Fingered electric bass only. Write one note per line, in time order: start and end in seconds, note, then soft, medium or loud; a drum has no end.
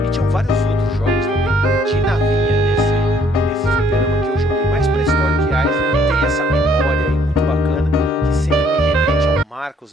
0.00 0.16 A#1 medium
0.20 0.45 G1 loud
0.49 0.86 G#1 loud
0.92 1.17 G1 medium
1.35 1.47 F1 medium
1.50 1.74 G1 medium
1.92 2.04 G1 medium
2.07 2.43 G#1 medium
2.49 2.74 G1 loud
2.78 3.15 G#1 loud
3.21 3.45 F1 medium
3.64 3.76 G1 medium
3.78 3.90 G#1 medium
3.92 4.04 G#1 loud
4.07 4.19 G1 medium
4.35 4.47 F1 medium
4.64 4.76 G1 medium
4.79 4.91 C#2 loud
4.93 5.05 D2 medium
5.08 5.44 D#2 loud
5.50 5.62 D2 medium
5.79 muted fingered electric bass stroke soft
5.93 6.30 C2 medium
6.50 6.62 D2 medium
6.65 7.01 D2 medium
7.07 7.32 D2 medium
7.35 7.73 D#2 loud
7.78 8.03 D#2 medium
8.21 8.34 C2 medium
8.35 8.60 D2 medium
8.78 8.91 D#2 medium
8.93 9.06 D#2 medium
9.08 9.32 D2 medium
9.36 9.43 G1 medium